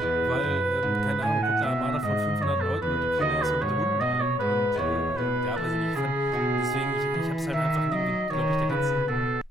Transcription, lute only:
\new Staff \with { instrumentName = "Lute" } { \clef bass \time 4/4 \key e \major \tempo 4 = 76 << { <gis b e'>1 | <a b fis'>2 <gis b e'>2 | <dis' fis'>1 | } \\ { e,8 fis,8 gis,8 a,8 b,8 gis,8 fis,8 e,8 | dis,8 gis,8 b,8 gis,8 e,8 b,8 e8 cis8 | b,8 cis8 e8 dis8 fis8 dis8 cis8 b,8 | } >> }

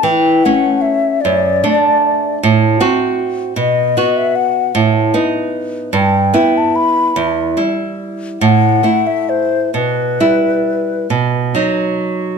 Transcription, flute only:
\new Staff \with { instrumentName = "Flute" } { \time 6/8 \key d \major \tempo 4. = 49 g''8 fis''8 e''8 d''4. | \key e \minor r4. dis''8. e''16 fis''8 | r4. g''8. a''16 b''8 | r4. fis''8. e''16 c''8 |
b'4. r4. | }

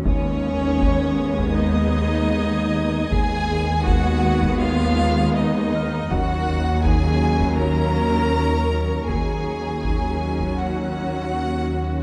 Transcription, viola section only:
\new Staff \with { instrumentName = "Viola section" } { \time 4/4 \key ees \minor \tempo 4 = 80 <aes ces'>1 | <aes ces'>1 | <ges des'>1 | <ges des'>1 | }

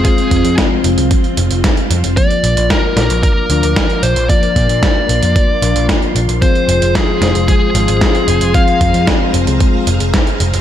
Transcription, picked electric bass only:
\new Staff \with { instrumentName = "Picked electric bass" } { \clef bass \time 4/4 \key bes \mixolydian \tempo 4 = 113 r8 f,16 f,16 r8 f,,16 c,16 r8 f,,16 f,,16 r8 f,16 f,,16 | r8 bes,,16 bes,,16 r8 bes,,16 bes,,16 r8 d,16 d,16 r8 bes,,16 bes,,16 | r8 bes,16 bes,16 r8 bes,,16 f,16 r8 bes,,16 bes,,16 r8 bes,,16 bes,,16 | r8 f,,16 f,,16 r8 f,,16 f,,16 r8 aes,,16 aes,,16 r8 f,,16 f,,16 |
r8 f,16 f,16 r8 f,,16 c,16 r8 f,,16 f,,16 r8 f,,16 f,,16 | }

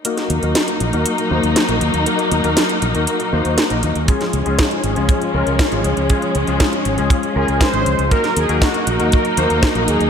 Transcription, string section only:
\new Staff \with { instrumentName = "String section" } { \time 4/4 \key ees \dorian \tempo 4 = 119 <ges bes ees'>1~ | <ges bes ees'>1 | <f aes des'>1~ | <f aes des'>1 |
<ges bes ees'>1 | }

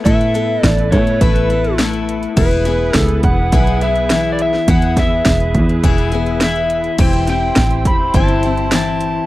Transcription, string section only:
\new Staff \with { instrumentName = "String section" } { \time 4/4 \key e \mixolydian \tempo 4 = 104 <e' a' b'>1 | <b e' gis' b'>1 | <e' gis' b'>1 | <c' e' g' c''>1 | }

